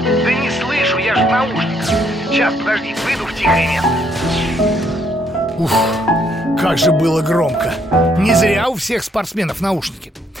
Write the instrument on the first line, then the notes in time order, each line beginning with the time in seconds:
felt piano
Already playing: E2 B2 E3 B4 E5 F#5
0.05 G#3 B4
0.78 C#5
1.16 A2 C#5 F#5
1.54 E3
1.88 G#3 E5
2.27 C#4 C#5
3.45 E2 E5 A5
3.84 B2 G#5
4.22 E3
4.59 G#3 D#5
5.34 E5
5.71 A2 C#5 A5
6.08 E3 G#5
6.44 C#4
6.81 E4 D#5
7.54 E5
7.91 E2 B4 F#5
8.28 B2 E5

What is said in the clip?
Да не слышу, я же в наушниках. Сейчас, подожди, выйду в тихое место. Ух, как же было громко. Не зря у всех спортсменов наушники.